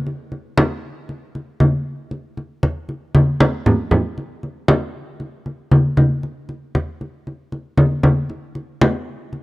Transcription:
0.07 high conga
0.32 high conga
0.58 high conga
1.09 high conga
1.35 high conga
1.60 high conga
2.11 high conga
2.37 high conga
2.63 high conga
2.89 high conga
3.15 high conga
3.40 high conga
3.66 low conga
3.91 low conga
4.18 high conga
4.43 high conga
4.68 high conga
5.20 high conga
5.46 high conga
5.71 high conga
5.97 high conga
6.23 high conga
6.49 high conga
6.75 high conga
7.01 high conga
7.27 high conga
7.52 high conga
7.77 high conga
8.03 high conga
8.30 high conga
8.55 high conga
8.81 high conga
9.33 high conga

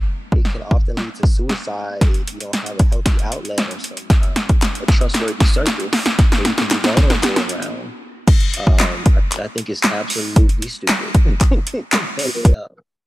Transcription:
0.32 kick
0.45 snare
0.71 kick
0.97 snare
1.23 kick
1.49 snare
2.01 kick, snare, closed hi-hat
2.14 closed hi-hat
2.28 closed hi-hat
2.40 closed hi-hat
2.53 snare, closed hi-hat
2.66 closed hi-hat
2.79 kick, closed hi-hat
2.92 closed hi-hat
3.06 kick, snare, closed hi-hat
3.19 closed hi-hat
3.32 closed hi-hat
3.45 closed hi-hat
3.58 snare, closed hi-hat
3.71 closed hi-hat
3.84 closed hi-hat
3.97 closed hi-hat
4.10 kick, snare, closed hi-hat
4.23 closed hi-hat
4.36 snare, closed hi-hat
4.49 kick, closed hi-hat
4.62 snare, clap, closed hi-hat
4.75 closed hi-hat
4.88 kick, snare, closed hi-hat
5.01 closed hi-hat
5.14 snare, clap, closed hi-hat
5.28 closed hi-hat
5.40 kick, snare, closed hi-hat
5.54 closed hi-hat
5.67 snare, clap, closed hi-hat
5.80 closed hi-hat
5.93 snare, open hi-hat
6.06 snare, closed hi-hat
6.19 kick, snare, closed hi-hat
6.32 snare, closed hi-hat
6.45 snare, closed hi-hat
6.58 snare, closed hi-hat
6.71 snare, clap, closed hi-hat
6.84 snare, closed hi-hat
6.97 kick, snare, closed hi-hat
7.10 snare, closed hi-hat
7.23 snare, clap, closed hi-hat
7.36 snare, closed hi-hat
7.49 closed hi-hat
7.62 closed hi-hat
8.28 kick, closed hi-hat, crash
8.40 closed hi-hat
8.54 closed hi-hat
8.67 kick
8.79 snare, clap, closed hi-hat
9.06 kick, closed hi-hat
9.32 clap, closed hi-hat
9.58 closed hi-hat
9.84 snare, clap, closed hi-hat
10.10 open hi-hat
10.36 kick, closed hi-hat
10.49 closed hi-hat
10.62 closed hi-hat
10.88 snare, clap, closed hi-hat
11.15 kick, closed hi-hat
11.41 kick, clap, closed hi-hat
11.67 closed hi-hat
11.93 snare, clap, closed hi-hat
12.19 open hi-hat
12.45 kick, closed hi-hat

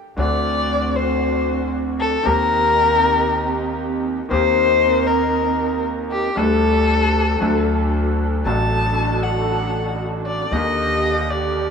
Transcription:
0.17 D2 D3 A3 C4 D4 F#4 D5
0.96 C5
2.00 A4
2.23 D#2 D#3 A#3 C4 D#4 G4 A#4
4.31 D#2 D#3 A#3 C4 D#4 G4 A#4 C5
5.06 A#4
6.11 G4
6.36 D2 D3 G3 A3 D4 G4 A4
7.40 D2 D3 F#3 A3 D4 F#4 A4
8.45 A1 A2 F#3 A3 D4 F#4 A4 A5
8.49 A4
9.23 F#5
10.26 D5
10.51 D#2 D3 D#3 A#3 G4 D#5
10.56 G4
11.30 D5

